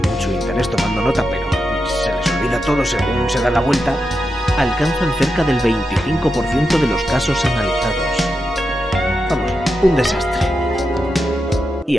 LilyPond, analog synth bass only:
\new Staff \with { instrumentName = "Analog synth bass" } { \clef bass \time 4/4 \key fis \major \tempo 4 = 81 fis,,4 fis,,8 fis,,8 fis,,8 eis,,8 fis,,8 fis,,8 | gis,,4 gis,,8 gis,,8 gis,,8 fis,,8 gis,,8 gis,,8 | fis,,4 fis,,8 fis,,8 fis,,8 eis,,8 fis,,8 fis,,8 | gis,,4 gis,,8 gis,,8 cis,8 b,,8 cis,8 cis,8 | }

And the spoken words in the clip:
mucho interés tomando nota, pero se les olvida todo según se da la vuelta, alcanzan cerca del 25% de los casos analizados. Vamos, un desastre. Y